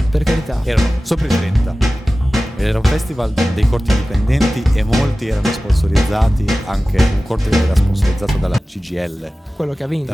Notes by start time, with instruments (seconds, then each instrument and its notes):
0.00 fingered electric bass G#1, kick
0.14 fingered electric bass A#1
0.26 fingered electric bass G#1, snare, closed hi-hat
0.52 fingered electric bass G#1, closed hi-hat
0.64 fingered electric bass A1, closed hi-hat
0.77 fingered electric bass A#1, kick, snare, closed hi-hat
1.03 closed hi-hat
1.17 fingered electric bass A#1, snare
1.29 fingered electric bass F2, snare, closed hi-hat
1.55 fingered electric bass A#2, kick, closed hi-hat
1.81 kick, snare, closed hi-hat
2.07 fingered electric bass A#1, kick, closed hi-hat
2.20 fingered electric bass C2
2.33 fingered electric bass A#1, snare, closed hi-hat
2.59 fingered electric bass G#1, closed hi-hat
2.71 fingered electric bass A1, closed hi-hat
2.84 fingered electric bass A#1, kick, snare, closed hi-hat
3.11 closed hi-hat
3.23 fingered electric bass A#1, closed hi-hat
3.36 fingered electric bass F2, snare, closed hi-hat
3.63 fingered electric bass A#2, kick, closed hi-hat
3.88 kick, snare, closed hi-hat
4.14 fingered electric bass A#1, kick, closed hi-hat
4.27 fingered electric bass C2
4.40 fingered electric bass A#1, snare, closed hi-hat
4.66 fingered electric bass G#1, kick, closed hi-hat
4.79 fingered electric bass G1, closed hi-hat
4.92 fingered electric bass G#1, snare, closed hi-hat
5.19 closed hi-hat
5.31 fingered electric bass G#1, snare, closed hi-hat
5.43 snare, closed hi-hat
5.57 muted fingered electric bass stroke
5.70 fingered electric bass D#2, kick, closed hi-hat
5.95 kick, snare, closed hi-hat
6.22 fingered electric bass G#2, kick, closed hi-hat
6.34 fingered electric bass G#1
6.47 fingered electric bass A#1, snare, closed hi-hat
6.73 fingered electric bass F1, closed hi-hat
6.86 fingered electric bass F#1, closed hi-hat
6.98 fingered electric bass G1, kick, snare, closed hi-hat
7.25 closed hi-hat
7.37 fingered electric bass G1, snare, closed hi-hat
7.50 fingered electric bass D2, snare, closed hi-hat
7.77 fingered electric bass G2, kick, closed hi-hat
8.02 kick, snare
8.28 fingered electric bass G1, high tom
8.41 fingered electric bass A1
8.54 mid tom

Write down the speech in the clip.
Per carità. Erano sopra i 30. Era un festival dei corti indipendenti e molti erano sponsorizzati, anche un corto era sponsorizzato dalla CGL, quello che ha vinto.